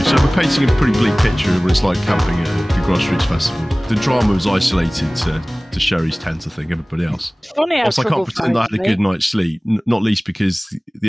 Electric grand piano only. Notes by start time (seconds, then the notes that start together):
0.05 F3 B3 D#4
0.67 G#3 D#4 F#4 B4
2.07 G#3 D#4 F#4 B4
2.70 G#3 C#4 F4 G#4
3.96 G#3 C#4 F4 A#4
4.71 F3 C#4 D#4 A#4
6.10 F3 C#4 D#4 A#4
6.72 F3 B3 D#4 G#4
8.12 F3 B3 D#4